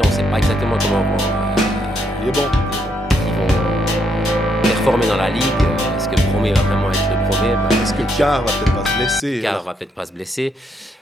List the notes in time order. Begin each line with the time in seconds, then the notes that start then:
Already playing: E3 G3 E4 G5
0.03 G1 G2 G3 B4 D5, kick, closed hi-hat
0.42 G3, kick, closed hi-hat
0.80 E3 E5, closed hi-hat
1.19 G3, closed hi-hat
1.57 B3, snare, closed hi-hat
1.96 E3 D5, closed hi-hat
2.34 G3, closed hi-hat
2.53 kick
2.72 B3, closed hi-hat
3.10 A1 A2 A3 C5 D5, kick, closed hi-hat
3.49 G3 C5, kick, closed hi-hat
3.87 E3, closed hi-hat
4.25 G3 C5, closed hi-hat
4.64 C4, snare, closed hi-hat
5.02 E3, closed hi-hat
5.41 G3 D5, closed hi-hat
5.60 kick
5.78 C4 E5, closed hi-hat
6.17 G1 G2 G3 B4 D5 G5, kick, closed hi-hat
6.56 G3, kick, closed hi-hat
6.94 E3 E5, closed hi-hat
7.32 G3, closed hi-hat
7.71 B3, snare, closed hi-hat
8.09 E3 D5, closed hi-hat
8.47 G3, closed hi-hat
8.67 kick
8.86 B3 G5, closed hi-hat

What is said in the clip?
On ne sait pas exactement comment vont. Euh, il est bon, il est bon. Qui vont performer dans la ligue. Est-ce que Bromé va vraiment être le Bromé? Ben, Est-ce que Car va peut-être pas se blesser Car va peut-être pas se blesser.